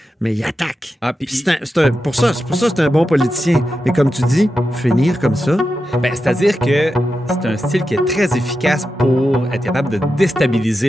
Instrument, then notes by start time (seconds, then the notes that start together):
analog synth bass
1.84 B2
2.18 B2
2.52 F#3
2.86 D3
3.20 F#4
3.54 B2
3.88 F#3
4.22 B2
4.56 B2
4.91 F#3
5.25 D3
5.59 F#4
5.93 B2
6.27 F#3
6.61 B2
6.95 B2
7.29 F#3
7.63 D3
7.97 F#4
8.31 B2
8.65 F#3
9.00 B2
9.34 B2
9.68 F#3
10.02 D3
10.36 F#4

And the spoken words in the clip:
mais il attaque. Ah, puis c'est un- un- pour ça, c'est pour ça c'est un bon politicien. Mais comme tu dis, finir comme ça, Ben, C'est-à-dire que c'est un style qui est très efficace pour être capable de déstabiliser